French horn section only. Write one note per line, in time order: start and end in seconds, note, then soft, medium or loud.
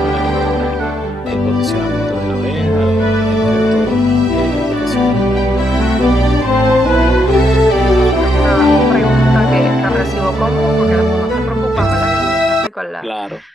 0.00 0.78 G3 soft
0.00 0.80 B4 soft
0.79 0.90 F#3 soft
0.79 1.03 A4 soft
1.24 1.65 B3 medium
1.67 1.90 E4 medium
1.90 2.34 D4 medium
2.34 2.56 B3 medium
2.56 3.83 A3 medium
3.86 4.28 B3 medium
4.28 4.49 E4 medium
4.51 4.93 D4 medium
4.92 5.14 B3 medium
5.13 5.77 G3 medium
5.77 5.99 A3 medium
5.99 6.09 B3 medium
6.21 6.42 D4 medium
6.43 6.85 C4 loud
6.85 7.07 E4 medium
7.08 7.29 F#4 medium
7.28 7.38 G4 loud
7.48 7.70 A4 loud
7.71 7.93 G4 loud
7.91 8.14 F#4 loud
8.12 8.22 E4 medium
8.33 8.55 D4 medium
8.56 8.78 D4 loud
8.79 9.01 B3 medium
8.99 9.45 A3 medium
9.45 9.68 D4 medium
9.68 9.91 C4 medium
9.89 10.00 A#3 medium
10.12 10.23 G3 medium
10.37 11.28 A3 medium
11.32 11.42 B3 medium
11.58 11.79 A3 soft
11.80 12.67 E4 medium